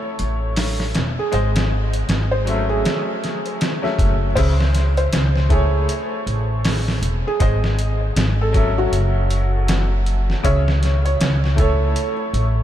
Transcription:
0.00 1.28 A3 medium
0.00 1.29 E4 medium
0.00 1.30 C#5 medium
0.19 0.92 A1 medium
0.19 closed hi-hat medium
0.56 snare loud
0.56 open hi-hat medium
0.80 snare medium
0.95 1.15 E1 medium
0.95 snare loud
0.95 closed hi-hat medium
1.19 1.67 G#4 medium
1.32 2.06 G#1 medium
1.32 1.47 G#3 medium
1.32 1.48 G#4 medium
1.32 1.48 C5 medium
1.32 1.49 D#5 medium
1.32 closed hi-hat medium
1.56 snare loud
1.56 closed hi-hat medium
1.93 closed hi-hat medium
2.09 2.82 G#1 medium
2.09 snare loud
2.09 closed hi-hat medium
2.31 2.65 C5 medium
2.45 3.78 F#3 medium
2.45 3.79 A3 medium
2.45 3.79 C#4 medium
2.45 closed hi-hat medium
2.49 3.80 E5 medium
2.69 4.24 G#4 medium
2.85 snare loud
2.85 closed hi-hat medium
3.24 snare soft
3.24 closed hi-hat medium
3.46 closed hi-hat soft
3.61 snare loud
3.61 closed hi-hat medium
3.82 4.32 F#3 medium
3.82 4.33 A3 medium
3.82 4.33 C#4 medium
3.82 4.33 E5 medium
3.82 snare soft
3.99 4.33 F#1 medium
3.99 kick medium
3.99 closed hi-hat medium
4.35 5.10 C#2 loud
4.35 4.51 C#3 medium
4.35 4.52 C#4 medium
4.35 4.52 G#4 medium
4.35 4.90 C5 medium
4.35 4.53 E5 medium
4.35 kick loud
4.35 closed hi-hat medium
4.35 crash medium
4.61 snare medium
4.75 snare soft
4.75 closed hi-hat medium
4.97 5.46 C5 medium
4.97 closed hi-hat soft
5.13 5.85 C#2 medium
5.13 snare loud
5.13 closed hi-hat medium
5.36 snare soft
5.49 7.36 A3 medium
5.49 7.36 E4 medium
5.49 6.04 G#4 medium
5.49 7.37 G#4 medium
5.49 kick medium
5.49 closed hi-hat medium
5.53 7.38 C#5 medium
5.89 closed hi-hat medium
6.27 6.99 A1 medium
6.27 closed hi-hat medium
6.65 snare loud
6.65 open hi-hat medium
6.88 snare medium
7.02 7.22 E1 medium
7.02 closed hi-hat medium
7.27 7.75 G#4 loud
7.40 8.13 G#1 medium
7.40 7.55 G#3 medium
7.40 7.55 G#4 medium
7.40 7.56 C5 medium
7.40 7.56 D#5 medium
7.40 kick loud
7.40 closed hi-hat medium
7.64 snare soft
7.79 closed hi-hat medium
8.16 8.89 G#1 medium
8.16 snare loud
8.16 closed hi-hat medium
8.41 8.74 A4 medium
8.53 10.40 F#3 medium
8.53 10.40 C#4 medium
8.53 10.41 A4 medium
8.53 kick medium
8.53 closed hi-hat medium
8.57 10.42 E5 medium
8.78 10.32 F#4 medium
8.92 10.32 F#1 medium
8.92 closed hi-hat medium
9.30 closed hi-hat medium
9.68 snare loud
9.68 closed hi-hat medium
10.06 closed hi-hat medium
10.30 snare soft
10.43 11.17 C#2 loud
10.43 10.59 C#3 medium
10.43 10.59 C#4 medium
10.43 10.60 G#4 medium
10.43 10.98 C#5 loud
10.43 10.60 E5 medium
10.43 kick loud
10.43 closed hi-hat medium
10.68 snare medium
10.83 snare soft
10.83 closed hi-hat medium
11.05 11.54 C#5 medium
11.05 closed hi-hat soft
11.20 11.93 C#2 medium
11.20 snare loud
11.20 closed hi-hat medium
11.44 snare soft
11.56 12.63 A3 medium
11.56 12.63 E4 medium
11.56 12.12 A4 medium
11.56 12.63 C#5 medium
11.56 kick loud
11.56 closed hi-hat medium
11.96 closed hi-hat medium
12.33 12.63 A1 loud
12.33 closed hi-hat medium

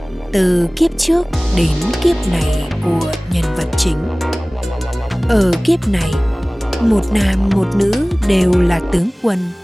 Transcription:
0.00 1.31 D#1 medium
0.00 1.30 C#4 medium
0.00 1.30 D#4 medium
0.00 1.30 G4 medium
0.00 1.30 A#4 medium
1.03 shaker medium
1.33 1.91 G#1 loud
1.33 1.77 B3 medium
1.33 1.77 D#4 medium
1.33 1.77 F#4 medium
1.33 1.77 G#4 loud
1.33 kick loud
1.33 closed hi-hat medium
1.33 crash loud
1.33 downlifter medium
1.63 kick medium
1.81 2.80 B3 medium
1.81 2.80 D#4 medium
1.81 2.80 F#4 medium
1.81 2.80 G#4 medium
1.81 closed hi-hat medium
1.93 2.08 B1 loud
1.93 snare loud
1.93 closed hi-hat medium
2.12 2.68 G#1 loud
2.23 shaker medium
2.41 2.59 D#5 medium
2.41 kick loud
2.41 closed hi-hat medium
2.53 closed hi-hat medium
2.71 3.28 G#1 loud
2.83 3.03 B3 medium
2.83 3.03 D#4 medium
2.83 3.03 F#4 medium
2.83 3.03 G#4 medium
3.01 3.19 C#5 loud
3.01 closed hi-hat medium
3.13 snare loud
3.13 closed hi-hat medium
3.31 kick loud
3.43 3.63 B3 loud
3.43 3.63 D#4 medium
3.43 3.63 F#4 medium
3.43 3.63 B4 loud
3.43 snare medium
3.43 shaker medium
3.61 3.71 B1 loud
3.61 closed hi-hat medium
3.73 4.17 B3 medium
3.73 4.17 D#4 medium
3.73 4.17 F#4 medium
3.73 3.95 G#4 medium
3.73 4.17 A#4 loud
3.73 kick loud
3.73 closed hi-hat medium
4.03 4.48 D#2 loud
4.21 4.35 B3 medium
4.21 4.35 D#4 medium
4.21 4.35 F#4 medium
4.21 4.35 A#4 loud
4.21 closed hi-hat medium
4.33 snare loud
4.33 closed hi-hat medium
4.51 5.08 B1 loud
4.63 4.77 B4 loud
4.63 snare soft
4.63 shaker medium
4.81 4.89 B4 medium
4.81 closed hi-hat medium
4.93 5.05 B4 medium
4.93 closed hi-hat medium
5.11 5.51 B1 loud
5.11 snare medium
5.23 5.43 B3 medium
5.23 5.43 D#4 medium
5.23 5.43 F#4 medium
5.23 5.43 A#4 medium
5.23 kick loud
5.41 closed hi-hat medium
5.53 5.98 B1 loud
5.53 snare loud
5.53 closed hi-hat medium
5.83 kick medium
5.83 snare medium
5.83 shaker medium
6.01 6.11 F#1 loud
6.01 6.09 G#4 medium
6.01 snare soft
6.01 closed hi-hat medium
6.13 6.71 A#1 loud
6.13 6.57 C#4 medium
6.13 6.57 F4 medium
6.13 6.57 G#4 medium
6.13 6.25 G#4 medium
6.13 6.57 A#4 loud
6.13 kick loud
6.13 closed hi-hat medium
6.43 kick medium
6.61 7.60 C#4 medium
6.61 7.60 F4 medium
6.61 7.60 G#4 medium
6.61 7.60 A#4 medium
6.61 closed hi-hat medium
6.73 6.88 C#2 loud
6.73 snare loud
6.73 closed hi-hat medium
6.91 7.48 A#1 loud
7.03 shaker medium
7.21 kick loud
7.21 closed hi-hat medium
7.33 closed hi-hat medium
7.51 8.08 A#1 loud
7.63 7.83 C#4 medium
7.63 7.83 F4 medium
7.63 7.83 G#4 medium
7.63 7.83 A#4 medium
7.81 closed hi-hat medium
7.93 snare loud
7.93 closed hi-hat medium
8.11 kick loud
8.23 8.43 C#4 medium
8.23 8.43 F4 medium
8.23 8.43 G#4 medium
8.23 8.43 D#5 loud
8.23 snare medium
8.23 shaker medium
8.41 8.51 C#2 loud
8.41 closed hi-hat medium
8.53 8.97 C#4 loud
8.53 8.97 D#4 medium
8.53 8.97 G4 medium
8.53 8.97 A#4 loud
8.53 kick loud
8.53 closed hi-hat soft
8.83 8.98 G1 medium

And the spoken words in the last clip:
từ kiếp trước đến kiếp này của nhân vật chính. Ở kiếp này, một nam một nữ đều là tướng quân